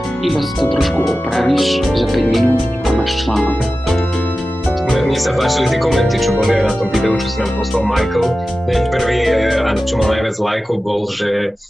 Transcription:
Already playing: upright bass A1, nylon-string guitar A2, grand piano F#4 B4 C#5 A5, string section B4 F#5 C#6
0.03 nylon-string guitar F#3 B3 C#4, closed hi-hat, shaker
0.29 upright bass A1, closed hi-hat, shaker
0.55 upright bass E2, tine electric piano E4 B4 C#5 E5, kick, closed hi-hat, shaker
0.81 upright bass E2, nylon-string guitar E3 F#3 B3 C#4, kick, cross-stick, closed hi-hat, shaker
1.07 closed hi-hat, shaker
1.31 nylon-string guitar F#3 B3 C#4, closed hi-hat, shaker
1.35 tine electric piano F#4 B4 C#5 F#5
1.58 tine electric piano C#4 F#4 A4 C#5, cross-stick, closed hi-hat, shaker
1.80 upright bass G1, nylon-string guitar G2 F3 A#3 C4, grand piano A#3 G4, string section A#3 G5 A5, kick, closed hi-hat, shaker
1.84 tine electric piano D4 A4 A#4 D5, grand piano C5 A5, string section C6
2.07 nylon-string guitar F3 A#3 C4, closed hi-hat, shaker
2.34 upright bass G1, tine electric piano E4 E5, cross-stick, closed hi-hat
2.59 upright bass A#1, kick, closed hi-hat, shaker
2.81 upright bass C2, nylon-string guitar C3 A#3 E4 G#4, grand piano E4 A#4, kick, cross-stick, closed hi-hat
2.85 grand piano C5 G#5, string section G#5 E6, shaker
3.11 closed hi-hat, shaker
3.36 nylon-string guitar A#3 E4 G#4, grand piano G#5, closed hi-hat
3.61 grand piano E5, closed hi-hat, shaker
3.84 upright bass F2, nylon-string guitar F3 C4 E4, grand piano A4 E5, string section A4 E5, kick, cross-stick, closed hi-hat, shaker
3.88 grand piano F4 C5, nylon-string guitar A4
4.12 nylon-string guitar C4 E4 A4, closed hi-hat, shaker
4.38 upright bass F2, closed hi-hat
4.64 upright bass E2, tine electric piano F#4 C5 D5 F#5, kick, closed hi-hat, shaker
4.87 upright bass D2, nylon-string guitar D3 C4 F#4, grand piano D4 A4, string section C5 F#5 D6, kick, cross-stick, closed hi-hat, shaker
4.91 nylon-string guitar A4, grand piano C5 F#5
5.15 closed hi-hat, shaker
5.41 nylon-string guitar C4 F#4 A4, closed hi-hat
5.45 tine electric piano A4 D5 F#5 A5
5.66 tine electric piano E4 E5, cross-stick, closed hi-hat, shaker
5.89 upright bass G1, grand piano D4 G4 A#4, nylon-string guitar D4 F4, string section A#4 G5 F6, kick, closed hi-hat, shaker
5.93 nylon-string guitar G3 A#4, tine electric piano F4 F5, grand piano F5
5.97 tine electric piano A#4 D5
6.18 nylon-string guitar D4 F4 A#4, closed hi-hat, shaker
6.43 upright bass G1, cross-stick, closed hi-hat, shaker
6.49 tine electric piano G4 A#4 D5 G5
6.68 upright bass A#1, closed hi-hat, shaker
6.92 upright bass C2, nylon-string guitar C3 G3 A#3 E4, grand piano C4 G4 A#4, string section C5 A#5 E6, kick, cross-stick, closed hi-hat, shaker
6.98 grand piano E5
7.20 closed hi-hat, shaker
7.45 nylon-string guitar G3 A#3 E4, closed hi-hat
7.71 closed hi-hat, shaker
7.94 upright bass F2, nylon-string guitar F3 C4, grand piano C4 A4, tine electric piano C5, kick, cross-stick, closed hi-hat, shaker
7.99 nylon-string guitar A4, grand piano E6
8.22 tine electric piano F5, closed hi-hat, shaker
8.47 upright bass F2, closed hi-hat, shaker
8.73 upright bass C2, nylon-string guitar C4 A4, tine electric piano F5, kick, closed hi-hat, shaker
8.99 upright bass C2, nylon-string guitar C3, kick, cross-stick, closed hi-hat, shaker
9.24 nylon-string guitar C4 E4 A4, tine electric piano E5, closed hi-hat, shaker
9.50 tine electric piano D5, closed hi-hat, shaker
9.76 tine electric piano C#5, cross-stick, closed hi-hat, shaker
9.98 upright bass D#2, nylon-string guitar D#3 C#4 F4 G4, grand piano C#4 F4 G4, kick, closed hi-hat, shaker
10.04 grand piano D#5

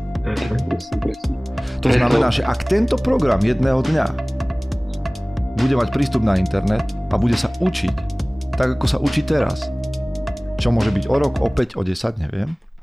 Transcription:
Already playing: detuned saw bass G1, analog synth pad C4 D#4 F5
0.15 detuned saw bass C2, kick
0.37 snare, clap, closed hi-hat
0.59 detuned saw bass F2, closed hi-hat
0.71 low woodblock
0.80 closed hi-hat
0.92 kick, closed hi-hat, low woodblock
1.02 kick, low woodblock
1.14 closed hi-hat
1.24 detuned saw bass C2, analog synth pad D5, kick, closed hi-hat
1.46 closed hi-hat
1.58 kick, closed hi-hat, low woodblock
1.67 closed hi-hat
1.89 detuned saw bass C2, kick
2.11 snare, clap, closed hi-hat
2.33 closed hi-hat
2.45 low woodblock
2.54 closed hi-hat
2.66 closed hi-hat, low woodblock
2.88 closed hi-hat
2.98 closed hi-hat
3.10 detuned saw bass G1
3.20 closed hi-hat
3.31 kick, closed hi-hat, low woodblock
3.41 closed hi-hat
3.63 detuned saw bass C2, kick
3.85 snare, clap, closed hi-hat
4.07 closed hi-hat
4.18 low woodblock
4.28 closed hi-hat
4.40 kick, closed hi-hat, low woodblock
4.50 kick, low woodblock
4.62 closed hi-hat
4.72 analog synth pad F5, kick, closed hi-hat
4.84 detuned saw bass G1
4.94 closed hi-hat
5.06 kick, closed hi-hat, low woodblock
5.15 closed hi-hat
5.37 detuned saw bass C2, kick
5.59 snare, clap, closed hi-hat
5.80 closed hi-hat
5.93 low woodblock
6.02 closed hi-hat
6.14 closed hi-hat, low woodblock
6.36 closed hi-hat
6.46 closed hi-hat
6.58 detuned saw bass G1
6.67 closed hi-hat
6.79 kick, closed hi-hat, low woodblock
6.89 closed hi-hat
7.11 detuned saw bass C2, kick
7.33 snare, clap, closed hi-hat
7.54 closed hi-hat
7.66 low woodblock
7.76 closed hi-hat
7.88 kick, closed hi-hat, low woodblock
7.98 detuned saw bass G1, kick, low woodblock
8.10 detuned saw bass G1, closed hi-hat
8.19 detuned saw bass C2, analog synth pad D#5, kick, closed hi-hat
8.41 closed hi-hat
8.53 kick, closed hi-hat, low woodblock
8.63 closed hi-hat
8.85 detuned saw bass C2, kick
9.06 snare, clap, closed hi-hat
9.28 closed hi-hat
9.40 low woodblock
9.50 closed hi-hat
9.62 closed hi-hat, low woodblock
9.84 closed hi-hat
9.94 closed hi-hat
10.05 detuned saw bass G1
10.15 closed hi-hat
10.27 kick, closed hi-hat, low woodblock
10.37 closed hi-hat
10.59 detuned saw bass C2, kick
10.81 snare, clap, closed hi-hat
11.02 closed hi-hat
11.14 low woodblock
11.24 closed hi-hat
11.36 kick, closed hi-hat, low woodblock
11.46 kick, low woodblock

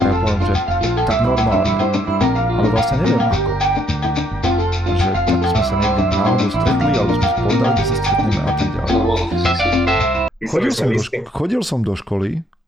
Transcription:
Already playing: fingered electric bass F1, clean electric guitar F4
0.00 nylon-string guitar C4, transistor combo organ C4 F4 A4
0.12 clean electric guitar A4, shekere
0.27 shekere
0.40 nylon-string guitar D4, clean electric guitar F4, shekere
0.55 low agogo, shekere
0.68 fingered electric bass F1, clean electric guitar F5, shekere
0.81 fingered electric bass A#1, clean electric guitar F4, muted nylon-string guitar stroke, shekere
0.96 clean electric guitar A4, low agogo, shekere
1.09 fingered electric bass C2, transistor combo organ D4 C5, clean electric guitar E5, shekere
1.13 transistor combo organ E4
1.25 clean electric guitar E4
1.37 muted clean electric guitar stroke, low agogo, shekere
1.52 nylon-string guitar D4, clean electric guitar E5, shekere
1.65 fingered electric bass G2, clean electric guitar E4, shekere
1.79 nylon-string guitar E4, clean electric guitar C5, low agogo, shekere
1.93 nylon-string guitar D4, shekere
2.07 fingered electric bass G2, clean electric guitar E4
2.21 fingered electric bass A#1, nylon-string guitar C4, transistor combo organ F4 A#4, clean electric guitar A#4, low agogo, shekere
2.35 clean electric guitar F5, shekere
2.50 clean electric guitar F4
2.63 nylon-string guitar D4, clean electric guitar A#4, shekere
2.76 clean electric guitar F5, low agogo, shekere
2.91 fingered electric bass A#1, shekere
3.04 fingered electric bass A#2, nylon-string guitar C4, clean electric guitar A#4, shekere
3.18 clean electric guitar F5, low agogo, shekere
3.31 fingered electric bass G1, transistor combo organ G4, clean electric guitar G4, shekere
3.47 clean electric guitar A#4
3.60 clean electric guitar G5, low agogo, shekere
3.75 nylon-string guitar D4, shekere
3.88 fingered electric bass D2, shekere
4.02 nylon-string guitar E4, low agogo, shekere
4.16 nylon-string guitar D4, shekere
4.31 fingered electric bass G1
4.43 fingered electric bass F1, nylon-string guitar C4, transistor combo organ C4 F4 A4, clean electric guitar F4, low agogo, shekere
4.58 clean electric guitar A4, shekere
4.72 shekere
4.86 nylon-string guitar D4, clean electric guitar F4, shekere
4.99 low agogo, shekere
5.14 fingered electric bass F1, clean electric guitar F5, shekere
5.27 fingered electric bass F2, nylon-string guitar C4, clean electric guitar F4, shekere
5.41 clean electric guitar A4, low agogo, shekere
5.54 fingered electric bass C2, transistor combo organ D4 E4 C5, clean electric guitar E5, shekere
5.70 clean electric guitar E4
5.82 clean electric guitar C5, low agogo, shekere
5.98 nylon-string guitar D4, clean electric guitar E5, shekere
6.12 fingered electric bass G2, clean electric guitar E4, shekere
6.25 nylon-string guitar E4, clean electric guitar C5, low agogo, shekere
6.39 nylon-string guitar D4, shekere
6.54 fingered electric bass A1, clean electric guitar E4
6.66 fingered electric bass A#1, nylon-string guitar C4, transistor combo organ D4 F4 A#4, muted clean electric guitar stroke, low agogo, shekere
6.81 clean electric guitar F5, shekere
6.94 clean electric guitar F4, shekere
7.08 nylon-string guitar D4, clean electric guitar A#4, shekere
7.21 clean electric guitar F5, low agogo, shekere
7.36 fingered electric bass A#1, clean electric guitar F4, shekere
7.50 fingered electric bass A#2, nylon-string guitar C4, clean electric guitar A#4, shekere
7.64 clean electric guitar F5, low agogo, shekere
7.77 fingered electric bass G1, transistor combo organ D4 G4, clean electric guitar G4, shekere
7.91 clean electric guitar A#4, shekere
8.04 clean electric guitar G5, low agogo, shekere
8.18 nylon-string guitar D4, shekere
8.32 fingered electric bass D2, shekere
8.47 nylon-string guitar E4, low agogo, shekere
8.59 nylon-string guitar D4, shekere
8.75 fingered electric bass E1
8.87 fingered electric bass F1, nylon-string guitar C4, clean electric guitar F4, low agogo, shekere
9.05 clean electric guitar A4
9.16 shekere
9.31 fingered electric bass F2, nylon-string guitar D4, clean electric guitar F4
9.44 clean electric guitar C5 E5, low agogo, shekere
9.58 fingered electric bass F1, clean electric guitar D5 F5, shekere
9.72 nylon-string guitar C4, clean electric guitar F4, shekere
9.87 clean electric guitar A4 C5 E5, low agogo
10.00 fingered electric bass C2, clean electric guitar E5, shekere
10.14 clean electric guitar E4, shekere

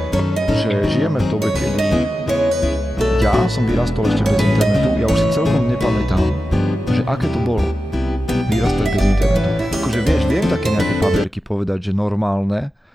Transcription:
Already playing: upright bass D#2, steel-string acoustic guitar B4
0.12 upright bass F#2, steel-string acoustic guitar D#3 F#3 C#4 D#4 A4 C#5
0.36 steel-string acoustic guitar D#5
0.48 upright bass A2, steel-string acoustic guitar D#3 F#3 C#4 D#4 A4
0.83 upright bass G#2, steel-string acoustic guitar D#3 F#3 C4 D#4 G#4
1.19 upright bass F#2, steel-string acoustic guitar D#3 F#3 C4 D#4 G#4
1.42 steel-string acoustic guitar C#5
1.54 upright bass C#2, steel-string acoustic guitar C#3 G#3 B3 E4 G#4 B4
1.77 steel-string acoustic guitar D#5, muted upright bass stroke
1.91 upright bass D#2, steel-string acoustic guitar C#3 G#3 B3 E4 G#4
2.26 upright bass E2, steel-string acoustic guitar C#3 G#3 B3 E4 G#4 C#5
2.51 steel-string acoustic guitar B4
2.62 upright bass C#2, steel-string acoustic guitar C#3 G#3 B3 E4 G#4
2.97 upright bass B1, steel-string acoustic guitar B2 F#3 A3 D4 F#4 A4
3.22 steel-string acoustic guitar B4
3.32 upright bass A1, steel-string acoustic guitar B2 F#3 A3 D4 F#4
3.68 upright bass E1, steel-string acoustic guitar E3 B3 D4 G#4
4.03 upright bass G#1, steel-string acoustic guitar E3 B3 D4 G#4
4.26 steel-string acoustic guitar C#5
4.38 upright bass A1, steel-string acoustic guitar C#3 E3 A3 C#4 G#4 B4
4.61 steel-string acoustic guitar D#5
4.74 upright bass C#2, steel-string acoustic guitar C#3 E3 A3 C#4 G#4
5.08 upright bass G#1, steel-string acoustic guitar C#3 E3 A3 C#4 G#4 C#5
5.31 muted upright bass stroke
5.44 upright bass A1, steel-string acoustic guitar C#3 E3 A3 C#4 G#4
5.80 upright bass B1, steel-string acoustic guitar B2 F#3 A3 D#4 F#4 B4
6.15 upright bass D#2, steel-string acoustic guitar B2 F#3 A3 D#4 F#4
6.51 upright bass G2, steel-string acoustic guitar D3 F3 B3 D4 G4
6.86 upright bass B2, steel-string acoustic guitar D3 F3 B3 D4 G4
7.21 upright bass E2, steel-string acoustic guitar C3 G3 B3 E4 G4
7.57 upright bass D2, steel-string acoustic guitar C3 G3 B3 E4 G4
7.92 upright bass C2, steel-string acoustic guitar C3 G3 B3 E4 G4
8.28 upright bass B1, steel-string acoustic guitar C3 G3 B3 E4 G4 G5
8.52 steel-string acoustic guitar F5
8.64 upright bass E1, steel-string acoustic guitar E3 B3 D4 G4 F#5
8.86 steel-string acoustic guitar E5
8.98 upright bass G1, steel-string acoustic guitar E3 B3 D4 G4 D5
9.22 steel-string acoustic guitar C#5
9.35 upright bass A1, steel-string acoustic guitar E3 G3 C#4 E4 A4 B4
9.59 steel-string acoustic guitar E4
9.71 upright bass C#2, steel-string acoustic guitar E3 G3 C#4 E4 G4 A4
9.93 steel-string acoustic guitar B4
10.06 upright bass D2, steel-string acoustic guitar D3 F3 C4 D4 A4 C5
10.30 steel-string acoustic guitar E4
10.42 upright bass E2, steel-string acoustic guitar D3 F3 C4 D4 A4
10.65 steel-string acoustic guitar C5
10.78 upright bass F2, steel-string acoustic guitar D3 F3 C4 D4 A4 B4
11.02 steel-string acoustic guitar A4
11.13 upright bass C3, steel-string acoustic guitar D3 F3 C4 D4 G4 A4

